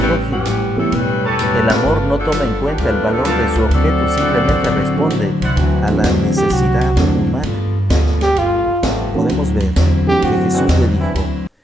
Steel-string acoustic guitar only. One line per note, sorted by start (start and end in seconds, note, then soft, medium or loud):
0.00 0.32 A2 soft
0.00 0.32 G3 soft
0.00 0.33 B3 soft
0.00 0.33 C#4 medium
0.46 0.78 A2 medium
0.46 0.79 G3 medium
0.46 0.79 B3 medium
0.46 0.79 C#4 medium
0.92 1.25 A2 soft
0.92 1.25 G3 medium
0.92 1.26 B3 soft
0.92 1.26 C#4 soft
1.40 1.72 A2 medium
1.40 1.72 G3 medium
1.40 1.72 B3 medium
1.40 1.72 C#4 medium
1.86 2.18 G3 soft
1.86 2.18 B3 soft
1.86 2.19 F4 soft
1.86 2.19 A4 medium
2.32 2.64 G3 medium
2.32 2.65 B3 medium
2.32 2.65 F4 medium
2.32 2.65 A4 medium
2.79 3.11 G3 soft
2.79 3.11 B3 soft
2.79 3.12 F4 medium
2.79 3.12 A4 soft
3.25 3.57 G3 medium
3.25 3.58 B3 medium
3.25 3.58 F4 medium
3.25 3.58 A4 medium
3.72 4.04 D3 soft
3.72 4.04 F#3 soft
3.72 4.05 C4 soft
3.72 4.05 E4 medium
4.19 4.51 D3 medium
4.19 4.51 F#3 medium
4.19 4.51 C4 medium
4.19 4.52 E4 medium
4.65 4.97 D3 medium
4.65 4.98 F#3 medium
4.65 4.98 C4 medium
4.65 4.98 E4 medium
5.12 5.44 D3 medium
5.12 5.44 F#3 medium
5.12 5.44 C4 medium
5.12 5.45 E4 medium
5.58 5.90 D3 soft
5.58 5.91 F#3 medium
5.58 5.91 C4 medium
5.58 5.91 E4 medium
6.04 6.36 D3 medium
6.04 6.37 F#3 medium
6.04 6.37 C4 medium
6.04 6.37 E4 medium
6.51 6.83 D3 soft
6.51 6.83 F#3 medium
6.51 6.84 C4 medium
6.51 6.84 E4 soft
6.97 7.29 D3 medium
6.97 7.30 F#3 medium
6.97 7.30 C4 medium
6.97 7.30 E4 medium
7.44 7.76 G3 soft
7.44 7.77 B3 medium
7.44 7.77 F4 medium
7.44 7.77 A4 medium
7.90 8.22 G3 medium
7.90 8.23 B3 medium
7.90 8.23 F4 medium
7.90 8.23 A4 medium
8.36 8.69 G3 soft
8.36 8.70 B3 soft
8.36 8.70 F4 soft
8.36 8.70 A4 medium
8.83 9.15 G3 medium
8.83 9.16 B3 medium
8.83 9.16 F4 medium
8.83 9.16 A4 medium
9.29 9.62 D3 medium
9.29 9.62 F#3 medium
9.29 9.63 C4 medium
9.29 9.63 E4 medium
9.76 10.09 D3 medium
9.76 10.09 F#3 medium
9.76 10.09 C4 medium
9.76 10.10 E4 medium
10.22 10.55 D3 soft
10.22 10.55 F#3 medium
10.22 10.56 C4 soft
10.22 10.56 E4 medium
10.69 11.02 D3 medium
10.69 11.02 F#3 medium
10.69 11.02 C4 medium
10.69 11.03 E4 medium
11.16 11.47 D3 soft
11.16 11.47 F#3 medium
11.16 11.47 C4 medium
11.16 11.47 E4 medium